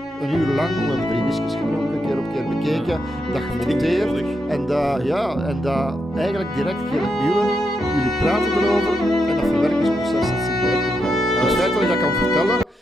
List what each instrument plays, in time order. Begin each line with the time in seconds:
Already playing: grand piano A1 E3 A3, cello C#4
0.34 grand piano A1, cello F#4
0.77 grand piano E3 A3 C#4
0.98 cello E4
1.19 grand piano E3 A3 C#4
1.62 grand piano E3 A3 C#4, cello D4
2.04 grand piano E3 A3 C#4, cello C#4
2.45 grand piano E3 A3 C#4
2.85 grand piano D2, cello B3
3.28 grand piano F#3 B3
3.65 grand piano F#3 B3, cello D4
4.09 grand piano F#3 B3
4.51 grand piano F#3 B3
4.93 grand piano F#3 B3
5.35 grand piano E2
5.74 grand piano G#3 B3
6.14 grand piano G#3 B3, cello B3
6.57 grand piano G#3 B3
7.01 grand piano G#3 B3, cello G#4
7.42 grand piano G#3 B3
7.80 grand piano D2, cello F#4
8.22 grand piano G#3 B3 E4
8.60 grand piano G#3 B3 E4
9.01 grand piano G#3 B3 E4, cello E4
9.41 grand piano G#3 B3 E4, cello D4
9.81 grand piano G#3 B3 E4, cello E4
10.22 grand piano B1, cello F#4
10.62 grand piano F#3 B3 D4
11.02 grand piano F#3 B3 D4, cello A4
11.42 grand piano F#3 B3 D4
11.81 grand piano F#3 B3 D4, cello B4
12.21 grand piano F#3 B3 D4
12.60 grand piano B1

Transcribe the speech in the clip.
Een uur lang, we hebben drie whiskies gedronken, keer op keer bekeken, dat gemonteerd. En dat, ja, en dat eigenlijk direct, bij jullie, jullie praten erover en dat verwerkingsproces zet zich direct in gang. dat het feit dat je dat kan vertellen,